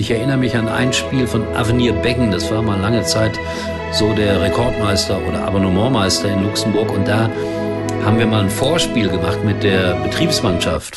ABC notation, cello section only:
X:1
M:12/8
L:1/8
Q:3/8=45
K:E
V:1 name="Cello section"
E2 G E2 G B2 A G2 F | E2 A G2 F E2 G F2 E |]